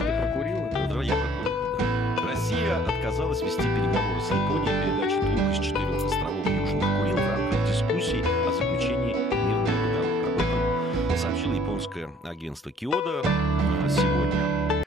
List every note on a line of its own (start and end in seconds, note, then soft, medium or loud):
0.00 0.29 A1 medium
0.00 0.29 A2 medium
0.00 0.31 E3 medium
0.00 0.94 E4 medium
0.36 0.65 A1 medium
0.55 0.70 A2 soft
0.55 0.72 E3 soft
0.71 1.31 C#2 medium
0.71 0.89 A2 medium
0.71 0.92 E3 medium
0.75 0.85 G4 medium
0.90 1.07 A2 soft
0.90 1.08 E3 medium
0.90 1.40 D4 medium
1.08 1.42 A2 medium
1.08 1.44 E3 medium
1.08 1.44 A3 medium
1.08 1.44 C#4 medium
1.08 1.45 E4 medium
1.12 1.21 A4 medium
1.43 1.73 G1 medium
1.43 1.61 A2 medium
1.43 1.64 E3 medium
1.43 2.13 B4 medium
1.62 1.78 A2 soft
1.62 1.78 E3 soft
1.79 2.08 A1 medium
1.79 2.35 A2 medium
1.79 2.35 E3 medium
1.79 2.35 A3 medium
1.79 2.35 B3 medium
1.79 2.34 E4 medium
2.18 2.84 B4 medium
2.35 2.48 A1 medium
2.35 2.51 A3 soft
2.35 2.52 B3 soft
2.35 2.51 E4 soft
2.51 2.80 E2 medium
2.51 2.71 A2 medium
2.51 2.71 E3 medium
2.51 2.71 A3 medium
2.51 2.71 B3 medium
2.51 2.70 E4 medium
2.71 3.44 A3 soft
2.71 3.42 B3 soft
2.71 3.41 E4 soft
2.87 3.32 B1 medium
2.87 3.62 A4 medium
3.42 3.58 A3 soft
3.42 3.59 B3 soft
3.42 3.58 E4 soft
3.58 4.17 A1 medium
3.58 3.92 E3 soft
3.58 3.92 A3 medium
3.58 3.93 B3 medium
3.58 3.94 E4 medium
3.58 3.92 G4 medium
3.93 4.30 A2 medium
3.93 4.29 E3 medium
3.93 4.30 A3 medium
3.93 4.30 B3 medium
3.93 4.30 E4 medium
3.93 4.29 A4 medium
4.30 4.89 G1 medium
4.30 4.50 G3 medium
4.30 4.50 A3 medium
4.30 4.50 D4 medium
4.30 4.48 G4 medium
4.30 4.66 B4 medium
4.50 4.65 A3 soft
4.50 4.65 D4 soft
4.50 4.66 G4 medium
4.65 4.85 G3 medium
4.65 4.86 A3 medium
4.65 4.85 D4 medium
4.65 4.84 G4 medium
4.65 5.00 A4 medium
4.85 5.22 A3 soft
4.85 5.21 D4 soft
4.85 5.19 G4 soft
5.02 5.76 G4 medium
5.21 5.35 G1 medium
5.21 5.36 A3 soft
5.21 5.37 D4 soft
5.21 5.37 G4 medium
5.37 5.68 D2 medium
5.37 5.57 G3 medium
5.37 5.57 A3 medium
5.37 5.58 D4 medium
5.37 5.56 G4 medium
5.57 5.93 A3 soft
5.57 5.92 D4 soft
5.57 5.91 G4 soft
5.74 6.19 F#1 medium
5.74 6.11 B4 medium
5.92 6.29 A3 soft
5.92 6.28 D4 soft
5.92 6.26 G4 soft
6.12 6.21 A4 medium
6.27 6.43 A3 soft
6.27 6.44 D4 soft
6.27 6.44 G4 soft
6.44 6.75 G1 medium
6.44 6.79 G3 medium
6.44 6.80 A3 medium
6.44 6.81 D4 medium
6.44 6.81 G4 medium
6.44 6.82 A4 medium
6.80 7.11 G1 medium
6.80 7.15 G3 medium
6.80 7.16 A3 medium
6.80 7.17 D4 medium
6.80 7.17 G4 medium
6.80 7.15 B4 medium
7.16 7.46 B1 medium
7.16 7.36 G3 medium
7.16 7.37 A3 medium
7.16 7.36 D4 medium
7.16 7.35 G4 medium
7.16 7.91 C#5 loud
7.36 7.52 A3 soft
7.36 7.53 D4 soft
7.36 7.52 G4 medium
7.52 7.81 A1 loud
7.52 8.08 A2 medium
7.52 8.08 E3 medium
7.52 8.08 B3 medium
7.52 8.07 C#4 medium
7.52 8.06 E4 medium
7.90 8.26 A4 medium
8.07 8.21 A1 medium
8.07 8.23 B3 soft
8.07 8.23 C#4 soft
8.07 8.24 E4 soft
8.23 8.53 E2 medium
8.23 8.43 A2 medium
8.23 8.44 E3 medium
8.23 8.44 B3 medium
8.23 8.43 C#4 medium
8.23 8.42 E4 medium
8.23 8.61 B4 medium
8.43 8.79 B3 soft
8.43 8.79 C#4 soft
8.43 8.77 E4 medium
8.60 9.05 B1 medium
8.60 9.28 C#5 medium
8.78 9.15 B3 soft
8.78 9.14 C#4 soft
8.78 9.12 E4 soft
9.14 9.30 B3 soft
9.14 9.31 C#4 soft
9.14 9.31 E4 medium
9.30 9.90 A1 medium
9.30 9.65 E3 medium
9.30 9.65 B3 medium
9.30 9.66 C#4 medium
9.30 9.66 E4 medium
9.30 9.65 G4 medium
9.65 10.02 A2 medium
9.65 10.01 E3 medium
9.65 10.02 B3 medium
9.65 10.03 C#4 medium
9.65 10.03 E4 medium
9.65 10.41 A4 medium
10.02 10.22 E3 medium
10.02 10.23 B3 medium
10.02 10.23 C#4 medium
10.02 10.22 E4 medium
10.23 10.38 B3 soft
10.23 10.38 C#4 soft
10.23 10.39 E4 medium
10.38 10.68 A1 loud
10.38 10.94 A2 medium
10.38 10.94 E3 medium
10.38 10.94 B3 medium
10.38 10.94 C#4 medium
10.38 10.92 E4 medium
10.38 12.85 B4 medium
10.93 11.07 A1 medium
10.93 11.09 B3 soft
10.93 11.10 C#4 soft
10.93 11.10 E4 soft
11.09 11.39 E2 medium
11.09 11.30 A2 medium
11.09 11.30 E3 medium
11.09 11.30 B3 medium
11.09 11.29 C#4 medium
11.09 11.28 E4 medium
11.29 11.82 B3 soft
11.29 11.82 C#4 soft
11.29 11.81 E4 medium
11.45 11.75 G1 medium
12.93 13.26 B4 medium
13.23 13.70 D2 loud
13.23 13.60 D3 medium
13.23 13.58 F#3 medium
13.23 13.58 A3 medium
13.23 13.59 D4 medium
13.23 13.61 E4 loud
13.23 13.97 D5 medium
13.59 13.95 F#3 medium
13.59 13.95 A3 medium
13.59 13.96 D4 medium
13.59 13.96 E4 medium
13.80 14.23 C#2 medium
13.96 14.30 F#3 medium
13.96 14.31 A3 medium
13.96 14.31 D4 medium
13.96 14.32 E4 medium
13.96 14.70 B4 medium
14.31 14.83 D2 medium
14.31 14.83 F#3 medium
14.31 14.83 A3 medium
14.31 14.83 D4 medium
14.31 14.83 E4 medium
14.70 14.83 A4 medium